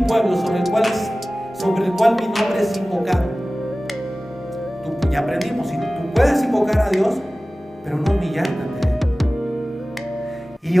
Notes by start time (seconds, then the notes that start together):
Already playing: D#3 A#3 G4 C5 C#5 F5
0.07 C3 G#3 F4 G#4 A#4 C5 G5, closed hi-hat
0.11 F5
0.45 G#3 G#4 A#4 C5, closed hi-hat
0.49 F5
0.66 closed hi-hat
0.84 clap, closed hi-hat
1.22 G#5, closed hi-hat
1.59 F3 G3 A#3 G4 A#4 D5 A#5, closed hi-hat
1.64 F5
1.98 closed hi-hat
2.18 cross-stick
2.35 G3 G4 A4 D5, clap, closed hi-hat
2.39 D5 F5
2.44 A#4
2.74 closed hi-hat
2.96 A#4
3.11 C2 C3 D#3 G3 A#3 D#4 F4 A#4 C5 D5, kick
3.15 C#5
3.22 D5
3.72 D5
3.90 C5, finger snap
4.66 D5
5.01 C3 G3 D#4 F4 A#4, kick
5.05 F5
5.23 D#5
5.41 F5, finger snap
5.77 F2 F3 G#3 F4 G4 G#4 G5
5.82 D#5
6.16 G5, kick
6.73 kick
6.94 finger snap
8.05 F3 F4 G4 G#4, kick
8.09 D#5
8.43 C#2 C#3 E3 G#3 B3 E4 F#4 D#5, finger snap
8.47 D#5
8.83 kick
9.02 A#4, kick
9.19 C2 C3 D#3 A#3 D#4 F4, kick
9.23 D5
9.79 C5
9.97 D5, finger snap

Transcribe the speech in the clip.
pueblo sobre el cual, es, sobre el cual mi nombre es invocado. Tú, ya aprendimos, si tú puedes invocar a Dios, pero no humillarte ante Él. Y